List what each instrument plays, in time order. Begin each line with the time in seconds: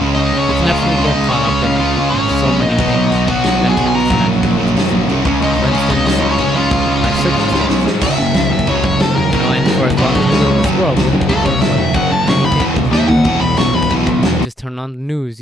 0.00 picked electric bass C#2, distorted electric guitar C#3 G#3 C#4
0.15 picked electric bass C#2, distorted electric guitar C#3 G#3 C#4, lead electric guitar D#4 D#5
0.32 picked electric bass C#2, distorted electric guitar C#3 G#3 C#4
0.37 lead electric guitar C#4 C#5
0.48 picked electric bass C#2, distorted electric guitar C#3 G#3 C#4
0.63 picked electric bass C#2, distorted electric guitar C#3 G#3 C#4, lead electric guitar F4 F5
0.79 picked electric bass C#2, distorted electric guitar C#3 G#3 C#4, lead electric guitar F4 F5
0.97 picked electric bass C#2, distorted electric guitar C#3 G#3 C#4
1.04 lead electric guitar D#4 D#5
1.13 picked electric bass C#2, distorted electric guitar C#3 G#3 C#4
1.28 distorted electric guitar C#3 G#3 C#4, lead electric guitar C#4 C#5
1.45 picked electric bass C#2, distorted electric guitar C#3 G#3 C#4, lead electric guitar C#4 C#5
1.62 picked electric bass C#2, distorted electric guitar C#3 G#3 C#4, lead electric guitar F4 F5
1.77 picked electric bass C#2, distorted electric guitar C#3 G#3 C#4, lead electric guitar F4 F5
1.97 picked electric bass C#2, distorted electric guitar C#3 G#3 C#4
2.10 picked electric bass G#1, distorted electric guitar G#3 C#4, lead electric guitar C#4 C#5
2.14 distorted electric guitar C#3
2.29 picked electric bass C#2, distorted electric guitar C#3 G#3 C#4
2.44 picked electric bass B1, distorted electric guitar C#3 G#3 C#4
2.60 picked electric bass A#1, distorted electric guitar C#3 G#3 C#4, lead electric guitar D#4 D#5
2.77 picked electric bass B1, distorted electric guitar B2 F#3 B3, kick, crash
2.94 picked electric bass B1, distorted electric guitar B2 F#3 B3
3.10 picked electric bass B1, distorted electric guitar B2 F#3 B3, crash
3.27 picked electric bass B1, distorted electric guitar B2 F#3 B3, lead electric guitar F#4 F#5, kick
3.44 picked electric bass B1, distorted electric guitar B2 F#3 B3, snare, crash
3.59 picked electric bass B1, distorted electric guitar B2 F#3 B3
3.69 lead electric guitar G#4 G#5
3.76 picked electric bass B1, distorted electric guitar B2 F#3 B3, kick, crash
3.88 lead electric guitar G#5
3.92 distorted electric guitar B2 F#3 B3, lead electric guitar A#5
3.96 lead electric guitar A#4
4.09 picked electric bass A#1, distorted electric guitar F#2 C#3 F#3, kick, crash
4.24 picked electric bass A#1, distorted electric guitar F#2 C#3 F#3
4.42 picked electric bass A#1, distorted electric guitar F#2 C#3 F#3, kick, crash
4.59 picked electric bass A#1, distorted electric guitar F#2 C#3 F#3
4.75 picked electric bass F1, distorted electric guitar F#2 C#3 F#3, snare, crash
4.91 picked electric bass A#1, distorted electric guitar F#2 C#3 F#3
5.07 picked electric bass C2, distorted electric guitar F#2 C#3 F#3, crash
5.24 picked electric bass C#2, distorted electric guitar C#3 G#3 C#4, kick
5.40 picked electric bass C#2, distorted electric guitar C#3 G#3 C#4, lead electric guitar D#5, crash
5.44 lead electric guitar D#4
5.56 picked electric bass C#2, distorted electric guitar C#3 G#3 C#4
5.67 lead electric guitar C#4 C#5
5.71 picked electric bass C#2, distorted electric guitar C#3 G#3 C#4, crash
5.88 picked electric bass C#2, distorted electric guitar C#3 G#3 C#4, lead electric guitar D#4 D#5, kick
6.04 picked electric bass C#2, distorted electric guitar C#3 G#3 C#4, lead electric guitar D#4 D#5, snare, crash
6.20 picked electric bass C#2, distorted electric guitar C#3 G#3 C#4
6.31 lead electric guitar C#4 C#5
6.37 picked electric bass C#2, distorted electric guitar C#3 G#3 C#4, kick, crash
6.54 distorted electric guitar C#3 G#3 C#4, lead electric guitar F4 F5
6.71 picked electric bass C#2, distorted electric guitar C#3 G#3 C#4, kick, crash
6.86 picked electric bass C#2, distorted electric guitar C#3 G#3 C#4
7.03 picked electric bass C#2, distorted electric guitar C#3 G#3 C#4, kick, crash
7.19 picked electric bass C#2, distorted electric guitar C#3 G#3 C#4
7.35 picked electric bass G#1, distorted electric guitar C#3 G#3 C#4, snare
7.52 picked electric bass C#2, distorted electric guitar C#3 G#3 C#4, snare
7.68 picked electric bass B1, distorted electric guitar C#3 G#3 C#4, snare
7.84 picked electric bass G#2, distorted electric guitar C#3 G#3 C#4, snare
8.00 picked electric bass F#1, distorted electric guitar F#2 C#3 F#3, lead electric guitar E5, kick, crash
8.17 picked electric bass F#1, distorted electric guitar F#2 C#3
8.33 picked electric bass C#2, distorted electric guitar F#2 C#3, snare, crash
8.50 picked electric bass F#1, distorted electric guitar F#2 C#3, lead electric guitar E5
8.59 kick
8.66 picked electric bass C#2, distorted electric guitar F#2 C#3 F#3, lead electric guitar C#5, kick, crash
8.83 picked electric bass C#2, distorted electric guitar F#2 C#3, lead electric guitar C#5, kick
8.99 picked electric bass F#1, distorted electric guitar F#2 C#3, lead electric guitar A4, snare, crash
9.16 picked electric bass E1, distorted electric guitar F#2 C#3, lead electric guitar A#4
9.32 picked electric bass F#1, distorted electric guitar F#2 C#3 F#3, kick, crash
9.49 picked electric bass F#1, distorted electric guitar F#2 C#3
9.65 picked electric bass F#1, distorted electric guitar F#2 C#3, snare, crash
9.81 picked electric bass F#1, distorted electric guitar F#2 C#3
9.90 kick
9.97 picked electric bass B1, distorted electric guitar B2 F#3 B3, lead electric guitar C#5 E5, kick, crash
10.15 picked electric bass G#2, distorted electric guitar B2 F#3, lead electric guitar A4 C#5, kick
10.30 picked electric bass C#2, distorted electric guitar C#3 G#3 C#4, lead electric guitar C#5, snare, crash
10.46 picked electric bass C#2, distorted electric guitar C#3 G#3
10.62 picked electric bass F#1, distorted electric guitar F#2 C#3 F#3, kick, crash
10.80 picked electric bass F#1, distorted electric guitar F#2 C#3
10.97 picked electric bass C#2, distorted electric guitar F#2 C#3, snare, crash
11.13 picked electric bass F#1, distorted electric guitar F#2 C#3
11.21 kick
11.29 picked electric bass C#2, distorted electric guitar F#2 C#3 F#3, lead electric guitar A4, kick, crash
11.45 picked electric bass C#2, distorted electric guitar F#2 C#3, lead electric guitar C#5, kick
11.61 picked electric bass F#1, distorted electric guitar F#2 C#3, lead electric guitar E5, snare, crash
11.77 picked electric bass E1, distorted electric guitar F#2 C#3
11.93 picked electric bass F#1, distorted electric guitar F#2 C#3 F#3, lead electric guitar F#5, kick, crash
12.11 picked electric bass F#1, distorted electric guitar F#2 C#3, lead electric guitar A5
12.26 picked electric bass F#1, distorted electric guitar F#2 C#3, lead electric guitar C#6, snare, crash
12.43 picked electric bass F#1, distorted electric guitar F#2 C#3, lead electric guitar B5
12.52 kick
12.58 picked electric bass E1, distorted electric guitar E2 B2 E3, kick, crash
12.76 picked electric bass C#2, distorted electric guitar E2 B2, kick
12.91 picked electric bass D#2, distorted electric guitar D#3 A#3 D#4, lead electric guitar E5, snare
13.07 picked electric bass D#2, distorted electric guitar D#3 A#3, lead electric guitar F#5, floor tom
13.24 picked electric bass E1, distorted electric guitar E2 B2 E3, kick, crash
13.40 picked electric bass E1, distorted electric guitar E2 B2, lead electric guitar B5
13.57 picked electric bass B1, distorted electric guitar E2 B2, lead electric guitar C#6, snare, crash
13.74 picked electric bass E1, distorted electric guitar E2 B2, lead electric guitar B5
13.83 kick
13.90 picked electric bass B1, distorted electric guitar E2 B2 E3, kick, crash
14.06 picked electric bass B1, distorted electric guitar E2 B2, kick
14.23 picked electric bass E1, distorted electric guitar E2 B2, snare, crash
14.39 picked electric bass C#2, distorted electric guitar E2 B2